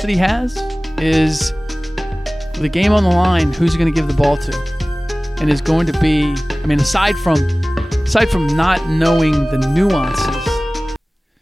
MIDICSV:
0, 0, Header, 1, 6, 480
1, 0, Start_track
1, 0, Key_signature, -3, "major"
1, 0, Tempo, 566038
1, 1195, Time_signature, 4, 2, 24, 8
1, 9293, End_track
2, 0, Start_track
2, 0, Title_t, "Synth texture"
2, 0, Program_c, 0, 99
2, 0, Note_on_c, 0, 91, 78
2, 9293, Note_off_c, 0, 91, 0
2, 9293, End_track
3, 0, Start_track
3, 0, Title_t, "Mandolin"
3, 0, Program_c, 1, 25
3, 6959, Note_on_c, 1, 70, 84
3, 7676, Note_off_c, 1, 70, 0
3, 7680, Note_on_c, 1, 75, 97
3, 8395, Note_off_c, 1, 75, 0
3, 8398, Note_on_c, 1, 74, 84
3, 8761, Note_off_c, 1, 74, 0
3, 8764, Note_on_c, 1, 72, 87
3, 8877, Note_off_c, 1, 72, 0
3, 8880, Note_on_c, 1, 70, 90
3, 9293, Note_off_c, 1, 70, 0
3, 9293, End_track
4, 0, Start_track
4, 0, Title_t, "Ukulele"
4, 0, Program_c, 2, 24
4, 0, Note_on_c, 2, 63, 53
4, 0, Note_on_c, 2, 67, 61
4, 0, Note_on_c, 2, 70, 80
4, 0, Note_on_c, 2, 75, 65
4, 226, Note_off_c, 2, 63, 0
4, 236, Note_on_c, 2, 63, 62
4, 469, Note_off_c, 2, 67, 0
4, 472, Note_on_c, 2, 67, 61
4, 704, Note_off_c, 2, 63, 0
4, 714, Note_on_c, 2, 63, 57
4, 950, Note_off_c, 2, 67, 0
4, 953, Note_on_c, 2, 67, 61
4, 1180, Note_off_c, 2, 70, 0
4, 1191, Note_on_c, 2, 70, 84
4, 1422, Note_off_c, 2, 63, 0
4, 1432, Note_on_c, 2, 63, 58
4, 1670, Note_off_c, 2, 67, 0
4, 1673, Note_on_c, 2, 67, 60
4, 1905, Note_off_c, 2, 75, 0
4, 1915, Note_on_c, 2, 75, 69
4, 2141, Note_off_c, 2, 63, 0
4, 2152, Note_on_c, 2, 63, 60
4, 2387, Note_off_c, 2, 67, 0
4, 2391, Note_on_c, 2, 67, 60
4, 2623, Note_off_c, 2, 63, 0
4, 2633, Note_on_c, 2, 63, 56
4, 2872, Note_off_c, 2, 70, 0
4, 2875, Note_off_c, 2, 67, 0
4, 2875, Note_on_c, 2, 67, 55
4, 3109, Note_off_c, 2, 63, 0
4, 3113, Note_off_c, 2, 67, 0
4, 3113, Note_on_c, 2, 67, 85
4, 3163, Note_off_c, 2, 75, 0
4, 3356, Note_on_c, 2, 65, 54
4, 3597, Note_on_c, 2, 68, 58
4, 3837, Note_on_c, 2, 72, 72
4, 4064, Note_off_c, 2, 65, 0
4, 4074, Note_on_c, 2, 65, 62
4, 4306, Note_off_c, 2, 68, 0
4, 4316, Note_on_c, 2, 68, 60
4, 4543, Note_off_c, 2, 65, 0
4, 4553, Note_on_c, 2, 65, 59
4, 4782, Note_off_c, 2, 68, 0
4, 4792, Note_on_c, 2, 68, 59
4, 5030, Note_off_c, 2, 68, 0
4, 5034, Note_off_c, 2, 67, 0
4, 5034, Note_on_c, 2, 67, 84
4, 5263, Note_off_c, 2, 65, 0
4, 5273, Note_on_c, 2, 65, 55
4, 5514, Note_on_c, 2, 68, 58
4, 5741, Note_off_c, 2, 72, 0
4, 5751, Note_on_c, 2, 72, 69
4, 5981, Note_off_c, 2, 65, 0
4, 5991, Note_on_c, 2, 65, 56
4, 6222, Note_off_c, 2, 68, 0
4, 6232, Note_on_c, 2, 68, 60
4, 6463, Note_off_c, 2, 65, 0
4, 6473, Note_on_c, 2, 65, 57
4, 6703, Note_off_c, 2, 68, 0
4, 6713, Note_on_c, 2, 68, 60
4, 6946, Note_off_c, 2, 72, 0
4, 6949, Note_on_c, 2, 70, 83
4, 7002, Note_off_c, 2, 65, 0
4, 7002, Note_off_c, 2, 68, 0
4, 7192, Note_on_c, 2, 63, 57
4, 7432, Note_off_c, 2, 67, 0
4, 7432, Note_on_c, 2, 67, 59
4, 7900, Note_off_c, 2, 63, 0
4, 7911, Note_on_c, 2, 63, 61
4, 8152, Note_off_c, 2, 67, 0
4, 8152, Note_on_c, 2, 67, 61
4, 8382, Note_off_c, 2, 63, 0
4, 8392, Note_on_c, 2, 63, 58
4, 8629, Note_off_c, 2, 67, 0
4, 8633, Note_on_c, 2, 67, 62
4, 8861, Note_off_c, 2, 70, 0
4, 8871, Note_on_c, 2, 70, 89
4, 9103, Note_off_c, 2, 63, 0
4, 9113, Note_on_c, 2, 63, 54
4, 9293, Note_off_c, 2, 63, 0
4, 9293, Note_off_c, 2, 67, 0
4, 9293, Note_off_c, 2, 70, 0
4, 9293, End_track
5, 0, Start_track
5, 0, Title_t, "Sub bass"
5, 0, Program_c, 3, 38
5, 0, Note_on_c, 3, 27, 90
5, 1127, Note_off_c, 3, 27, 0
5, 1195, Note_on_c, 3, 27, 98
5, 2328, Note_off_c, 3, 27, 0
5, 2395, Note_on_c, 3, 39, 90
5, 2928, Note_off_c, 3, 39, 0
5, 3114, Note_on_c, 3, 29, 96
5, 4967, Note_off_c, 3, 29, 0
5, 5035, Note_on_c, 3, 29, 92
5, 6168, Note_off_c, 3, 29, 0
5, 6234, Note_on_c, 3, 41, 86
5, 6469, Note_off_c, 3, 41, 0
5, 6474, Note_on_c, 3, 36, 75
5, 6630, Note_off_c, 3, 36, 0
5, 6714, Note_on_c, 3, 36, 100
5, 6870, Note_off_c, 3, 36, 0
5, 6954, Note_on_c, 3, 27, 95
5, 8807, Note_off_c, 3, 27, 0
5, 8873, Note_on_c, 3, 27, 85
5, 9293, Note_off_c, 3, 27, 0
5, 9293, End_track
6, 0, Start_track
6, 0, Title_t, "Drums"
6, 0, Note_on_c, 9, 42, 51
6, 0, Note_on_c, 9, 69, 66
6, 81, Note_off_c, 9, 42, 0
6, 83, Note_off_c, 9, 69, 0
6, 115, Note_on_c, 9, 42, 41
6, 117, Note_on_c, 9, 69, 39
6, 200, Note_off_c, 9, 42, 0
6, 202, Note_off_c, 9, 69, 0
6, 234, Note_on_c, 9, 36, 92
6, 236, Note_on_c, 9, 42, 56
6, 238, Note_on_c, 9, 69, 33
6, 319, Note_off_c, 9, 36, 0
6, 321, Note_off_c, 9, 42, 0
6, 323, Note_off_c, 9, 69, 0
6, 476, Note_on_c, 9, 69, 71
6, 560, Note_off_c, 9, 69, 0
6, 593, Note_on_c, 9, 42, 37
6, 595, Note_on_c, 9, 69, 38
6, 678, Note_off_c, 9, 42, 0
6, 680, Note_off_c, 9, 69, 0
6, 713, Note_on_c, 9, 42, 52
6, 715, Note_on_c, 9, 69, 28
6, 798, Note_off_c, 9, 42, 0
6, 800, Note_off_c, 9, 69, 0
6, 831, Note_on_c, 9, 37, 71
6, 916, Note_off_c, 9, 37, 0
6, 953, Note_on_c, 9, 45, 69
6, 955, Note_on_c, 9, 69, 67
6, 1038, Note_off_c, 9, 45, 0
6, 1040, Note_off_c, 9, 69, 0
6, 1074, Note_on_c, 9, 42, 45
6, 1159, Note_off_c, 9, 42, 0
6, 1194, Note_on_c, 9, 42, 48
6, 1195, Note_on_c, 9, 36, 107
6, 1196, Note_on_c, 9, 69, 31
6, 1279, Note_off_c, 9, 42, 0
6, 1280, Note_off_c, 9, 36, 0
6, 1281, Note_off_c, 9, 69, 0
6, 1435, Note_on_c, 9, 42, 28
6, 1437, Note_on_c, 9, 69, 69
6, 1520, Note_off_c, 9, 42, 0
6, 1522, Note_off_c, 9, 69, 0
6, 1557, Note_on_c, 9, 42, 42
6, 1559, Note_on_c, 9, 69, 40
6, 1642, Note_off_c, 9, 42, 0
6, 1644, Note_off_c, 9, 69, 0
6, 1677, Note_on_c, 9, 37, 71
6, 1677, Note_on_c, 9, 42, 51
6, 1679, Note_on_c, 9, 69, 33
6, 1762, Note_off_c, 9, 37, 0
6, 1762, Note_off_c, 9, 42, 0
6, 1764, Note_off_c, 9, 69, 0
6, 1798, Note_on_c, 9, 45, 54
6, 1882, Note_off_c, 9, 45, 0
6, 1917, Note_on_c, 9, 42, 51
6, 1919, Note_on_c, 9, 69, 76
6, 2002, Note_off_c, 9, 42, 0
6, 2004, Note_off_c, 9, 69, 0
6, 2039, Note_on_c, 9, 42, 37
6, 2041, Note_on_c, 9, 69, 37
6, 2123, Note_off_c, 9, 42, 0
6, 2125, Note_off_c, 9, 69, 0
6, 2158, Note_on_c, 9, 42, 54
6, 2160, Note_on_c, 9, 69, 34
6, 2242, Note_off_c, 9, 42, 0
6, 2244, Note_off_c, 9, 69, 0
6, 2396, Note_on_c, 9, 36, 97
6, 2400, Note_on_c, 9, 69, 78
6, 2480, Note_off_c, 9, 36, 0
6, 2485, Note_off_c, 9, 69, 0
6, 2517, Note_on_c, 9, 42, 39
6, 2519, Note_on_c, 9, 69, 40
6, 2602, Note_off_c, 9, 42, 0
6, 2604, Note_off_c, 9, 69, 0
6, 2639, Note_on_c, 9, 42, 48
6, 2641, Note_on_c, 9, 69, 31
6, 2723, Note_off_c, 9, 42, 0
6, 2726, Note_off_c, 9, 69, 0
6, 2754, Note_on_c, 9, 37, 77
6, 2754, Note_on_c, 9, 45, 67
6, 2839, Note_off_c, 9, 37, 0
6, 2839, Note_off_c, 9, 45, 0
6, 2875, Note_on_c, 9, 36, 106
6, 2877, Note_on_c, 9, 69, 72
6, 2960, Note_off_c, 9, 36, 0
6, 2962, Note_off_c, 9, 69, 0
6, 2996, Note_on_c, 9, 42, 44
6, 2998, Note_on_c, 9, 69, 43
6, 3081, Note_off_c, 9, 42, 0
6, 3083, Note_off_c, 9, 69, 0
6, 3116, Note_on_c, 9, 36, 112
6, 3117, Note_on_c, 9, 42, 49
6, 3119, Note_on_c, 9, 69, 31
6, 3201, Note_off_c, 9, 36, 0
6, 3201, Note_off_c, 9, 42, 0
6, 3203, Note_off_c, 9, 69, 0
6, 3356, Note_on_c, 9, 42, 28
6, 3358, Note_on_c, 9, 69, 72
6, 3440, Note_off_c, 9, 42, 0
6, 3442, Note_off_c, 9, 69, 0
6, 3473, Note_on_c, 9, 42, 41
6, 3475, Note_on_c, 9, 69, 40
6, 3476, Note_on_c, 9, 36, 58
6, 3558, Note_off_c, 9, 42, 0
6, 3560, Note_off_c, 9, 36, 0
6, 3560, Note_off_c, 9, 69, 0
6, 3592, Note_on_c, 9, 37, 75
6, 3592, Note_on_c, 9, 42, 50
6, 3595, Note_on_c, 9, 69, 34
6, 3677, Note_off_c, 9, 37, 0
6, 3677, Note_off_c, 9, 42, 0
6, 3679, Note_off_c, 9, 69, 0
6, 3831, Note_on_c, 9, 42, 46
6, 3833, Note_on_c, 9, 69, 74
6, 3916, Note_off_c, 9, 42, 0
6, 3918, Note_off_c, 9, 69, 0
6, 3952, Note_on_c, 9, 42, 37
6, 3954, Note_on_c, 9, 69, 39
6, 4036, Note_off_c, 9, 42, 0
6, 4038, Note_off_c, 9, 69, 0
6, 4072, Note_on_c, 9, 42, 51
6, 4074, Note_on_c, 9, 69, 35
6, 4075, Note_on_c, 9, 36, 95
6, 4157, Note_off_c, 9, 42, 0
6, 4159, Note_off_c, 9, 69, 0
6, 4160, Note_off_c, 9, 36, 0
6, 4316, Note_on_c, 9, 69, 81
6, 4400, Note_off_c, 9, 69, 0
6, 4438, Note_on_c, 9, 69, 40
6, 4523, Note_off_c, 9, 69, 0
6, 4556, Note_on_c, 9, 42, 43
6, 4558, Note_on_c, 9, 69, 32
6, 4641, Note_off_c, 9, 42, 0
6, 4643, Note_off_c, 9, 69, 0
6, 4673, Note_on_c, 9, 37, 70
6, 4758, Note_off_c, 9, 37, 0
6, 4797, Note_on_c, 9, 69, 72
6, 4881, Note_off_c, 9, 69, 0
6, 4914, Note_on_c, 9, 42, 41
6, 4976, Note_on_c, 9, 69, 44
6, 4999, Note_off_c, 9, 42, 0
6, 5035, Note_on_c, 9, 36, 109
6, 5035, Note_on_c, 9, 42, 46
6, 5037, Note_off_c, 9, 69, 0
6, 5037, Note_on_c, 9, 69, 28
6, 5120, Note_off_c, 9, 36, 0
6, 5120, Note_off_c, 9, 42, 0
6, 5122, Note_off_c, 9, 69, 0
6, 5275, Note_on_c, 9, 42, 25
6, 5360, Note_off_c, 9, 42, 0
6, 5395, Note_on_c, 9, 42, 39
6, 5397, Note_on_c, 9, 69, 78
6, 5479, Note_off_c, 9, 42, 0
6, 5481, Note_off_c, 9, 69, 0
6, 5513, Note_on_c, 9, 37, 74
6, 5513, Note_on_c, 9, 42, 51
6, 5515, Note_on_c, 9, 69, 32
6, 5598, Note_off_c, 9, 37, 0
6, 5598, Note_off_c, 9, 42, 0
6, 5600, Note_off_c, 9, 69, 0
6, 5632, Note_on_c, 9, 45, 53
6, 5717, Note_off_c, 9, 45, 0
6, 5754, Note_on_c, 9, 69, 73
6, 5839, Note_off_c, 9, 69, 0
6, 5876, Note_on_c, 9, 42, 37
6, 5878, Note_on_c, 9, 69, 42
6, 5960, Note_off_c, 9, 42, 0
6, 5963, Note_off_c, 9, 69, 0
6, 5994, Note_on_c, 9, 42, 51
6, 5996, Note_on_c, 9, 69, 33
6, 6079, Note_off_c, 9, 42, 0
6, 6081, Note_off_c, 9, 69, 0
6, 6234, Note_on_c, 9, 36, 89
6, 6234, Note_on_c, 9, 69, 77
6, 6318, Note_off_c, 9, 36, 0
6, 6319, Note_off_c, 9, 69, 0
6, 6351, Note_on_c, 9, 42, 36
6, 6354, Note_on_c, 9, 69, 38
6, 6436, Note_off_c, 9, 42, 0
6, 6438, Note_off_c, 9, 69, 0
6, 6470, Note_on_c, 9, 42, 46
6, 6473, Note_on_c, 9, 69, 30
6, 6555, Note_off_c, 9, 42, 0
6, 6557, Note_off_c, 9, 69, 0
6, 6592, Note_on_c, 9, 37, 70
6, 6592, Note_on_c, 9, 45, 71
6, 6677, Note_off_c, 9, 37, 0
6, 6677, Note_off_c, 9, 45, 0
6, 6711, Note_on_c, 9, 42, 28
6, 6713, Note_on_c, 9, 36, 105
6, 6713, Note_on_c, 9, 69, 74
6, 6796, Note_off_c, 9, 42, 0
6, 6798, Note_off_c, 9, 36, 0
6, 6798, Note_off_c, 9, 69, 0
6, 6834, Note_on_c, 9, 42, 38
6, 6836, Note_on_c, 9, 69, 42
6, 6918, Note_off_c, 9, 42, 0
6, 6921, Note_off_c, 9, 69, 0
6, 6953, Note_on_c, 9, 36, 114
6, 6955, Note_on_c, 9, 42, 45
6, 6957, Note_on_c, 9, 69, 30
6, 7038, Note_off_c, 9, 36, 0
6, 7039, Note_off_c, 9, 42, 0
6, 7041, Note_off_c, 9, 69, 0
6, 7195, Note_on_c, 9, 42, 26
6, 7197, Note_on_c, 9, 69, 63
6, 7280, Note_off_c, 9, 42, 0
6, 7282, Note_off_c, 9, 69, 0
6, 7314, Note_on_c, 9, 36, 57
6, 7314, Note_on_c, 9, 42, 36
6, 7317, Note_on_c, 9, 69, 42
6, 7398, Note_off_c, 9, 36, 0
6, 7399, Note_off_c, 9, 42, 0
6, 7401, Note_off_c, 9, 69, 0
6, 7433, Note_on_c, 9, 37, 65
6, 7433, Note_on_c, 9, 42, 46
6, 7435, Note_on_c, 9, 69, 31
6, 7518, Note_off_c, 9, 37, 0
6, 7518, Note_off_c, 9, 42, 0
6, 7520, Note_off_c, 9, 69, 0
6, 7674, Note_on_c, 9, 42, 41
6, 7676, Note_on_c, 9, 69, 72
6, 7705, Note_off_c, 9, 42, 0
6, 7705, Note_on_c, 9, 42, 34
6, 7734, Note_off_c, 9, 42, 0
6, 7734, Note_on_c, 9, 42, 28
6, 7761, Note_off_c, 9, 69, 0
6, 7765, Note_off_c, 9, 42, 0
6, 7765, Note_on_c, 9, 42, 25
6, 7792, Note_off_c, 9, 42, 0
6, 7792, Note_on_c, 9, 42, 37
6, 7794, Note_on_c, 9, 69, 38
6, 7854, Note_off_c, 9, 42, 0
6, 7854, Note_on_c, 9, 42, 13
6, 7879, Note_off_c, 9, 69, 0
6, 7882, Note_off_c, 9, 42, 0
6, 7882, Note_on_c, 9, 42, 10
6, 7912, Note_off_c, 9, 42, 0
6, 7912, Note_on_c, 9, 42, 52
6, 7913, Note_on_c, 9, 36, 98
6, 7914, Note_on_c, 9, 69, 35
6, 7997, Note_off_c, 9, 42, 0
6, 7998, Note_off_c, 9, 36, 0
6, 7999, Note_off_c, 9, 69, 0
6, 8156, Note_on_c, 9, 69, 75
6, 8241, Note_off_c, 9, 69, 0
6, 8275, Note_on_c, 9, 42, 35
6, 8360, Note_off_c, 9, 42, 0
6, 8394, Note_on_c, 9, 42, 49
6, 8396, Note_on_c, 9, 69, 28
6, 8478, Note_off_c, 9, 42, 0
6, 8481, Note_off_c, 9, 69, 0
6, 8512, Note_on_c, 9, 37, 32
6, 8543, Note_off_c, 9, 37, 0
6, 8543, Note_on_c, 9, 37, 34
6, 8573, Note_off_c, 9, 37, 0
6, 8573, Note_on_c, 9, 37, 40
6, 8601, Note_off_c, 9, 37, 0
6, 8601, Note_on_c, 9, 37, 44
6, 8631, Note_off_c, 9, 37, 0
6, 8631, Note_on_c, 9, 37, 47
6, 8631, Note_on_c, 9, 45, 68
6, 8633, Note_on_c, 9, 69, 73
6, 8660, Note_off_c, 9, 37, 0
6, 8660, Note_on_c, 9, 37, 50
6, 8690, Note_off_c, 9, 37, 0
6, 8690, Note_on_c, 9, 37, 60
6, 8716, Note_off_c, 9, 45, 0
6, 8718, Note_off_c, 9, 69, 0
6, 8721, Note_off_c, 9, 37, 0
6, 8721, Note_on_c, 9, 37, 61
6, 8752, Note_on_c, 9, 42, 42
6, 8754, Note_on_c, 9, 69, 43
6, 8806, Note_off_c, 9, 37, 0
6, 8837, Note_off_c, 9, 42, 0
6, 8839, Note_off_c, 9, 69, 0
6, 8869, Note_on_c, 9, 42, 48
6, 8871, Note_on_c, 9, 69, 27
6, 8873, Note_on_c, 9, 36, 110
6, 8954, Note_off_c, 9, 42, 0
6, 8956, Note_off_c, 9, 69, 0
6, 8958, Note_off_c, 9, 36, 0
6, 9111, Note_on_c, 9, 42, 26
6, 9113, Note_on_c, 9, 69, 69
6, 9196, Note_off_c, 9, 42, 0
6, 9198, Note_off_c, 9, 69, 0
6, 9231, Note_on_c, 9, 42, 38
6, 9233, Note_on_c, 9, 69, 39
6, 9293, Note_off_c, 9, 42, 0
6, 9293, Note_off_c, 9, 69, 0
6, 9293, End_track
0, 0, End_of_file